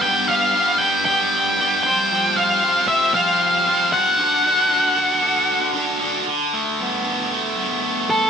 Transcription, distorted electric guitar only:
X:1
M:4/4
L:1/8
Q:1/4=116
K:Ddor
V:1 name="Distorted electric guitar"
[G,B,DB] [B,DB] [G,B,DB] [B,DB] [G,B,DB]2 [G,B,DB] [F,G,CFc] | [F,G,CFc] [CFc] [G,CFc] [CFc] [F,G,CFc]2 [G,CFc] [CFc] | [D,D^FA] [DFA] [D,DFA] [DFA] [D,DFA]2 [D,DFA] [DFA] | D, A, B, D, A, B, A, B, |]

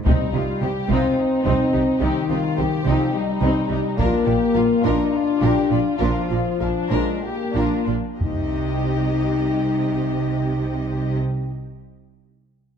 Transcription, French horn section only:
X:1
M:7/8
L:1/8
Q:1/4=100
K:Cm
V:1 name="French horn section" clef=bass
G,3 C4 | E,3 F, G,3 | B,3 D4 | F,3 A, B,3 |
E6- E- | E6- E |]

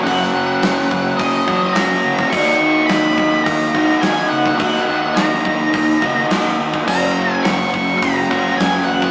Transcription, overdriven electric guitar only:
X:1
M:4/4
L:1/8
Q:1/4=106
K:F#
V:1 name="Overdriven electric guitar"
[F,A,CF]4- [F,A,CF] [F,A,CF] [F,A,CF]2 | [D,A,DF]4- [D,A,DF] [D,A,DF] [D,A,DF]2 | [D,A,DF]4- [D,A,DF] [D,A,DF] [D,A,DF]2 | [F,A,CF]4- [F,A,CF] [F,A,CF] [F,A,CF]2 |]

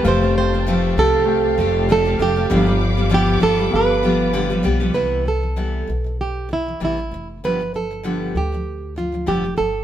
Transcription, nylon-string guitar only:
X:1
M:4/4
L:1/16
Q:"Swing 16ths" 1/4=98
K:C
V:1 name="Nylon-string guitar"
c2 c4 A6 A2 G2- | G4 G2 A2 B6 z2 | B2 A6 G2 E2 E3 z | B2 A4 G4 F2 G2 A2 |]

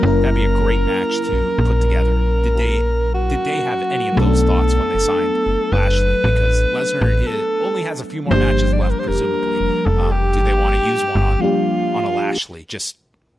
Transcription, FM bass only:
X:1
M:4/4
L:1/16
Q:1/4=58
K:F#m
V:1 name="FM bass" clef=bass
F,,,4 z ^A,,, A,,,6- A,,, z3 | [K:Glyd] B,,,3 F,,, z F,,, F,,,2 A,,,2 z A,,, z4 | G,,,3 =F,,, z F,,, F,,,2 G,,,2 z G,,, z4 |]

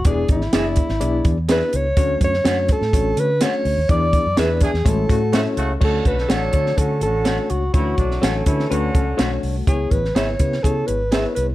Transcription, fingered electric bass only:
X:1
M:4/4
L:1/16
Q:1/4=125
K:Dlyd
V:1 name="Fingered electric bass" clef=bass
E,,,2 G,,,2 F,,,3 G,,, B,,,2 E,,4 C,,2 | D,,2 F,,2 F,,3 A,, A,,,2 D,3 z D,, ^D,, | E,,3 F,, E,,3 E,, A,,,2 A,,4 C,,2 | D,,2 B,,,2 A,,,2 D,2 D,2 A,,,4 C,,2 |
D,,2 B,,,2 A,,,2 D,2 D,,2 C,,2 B,,,2 =C,,2 | C,,2 A,,,2 G,,,2 C,2 C,2 G,,,4 =C,,2 |]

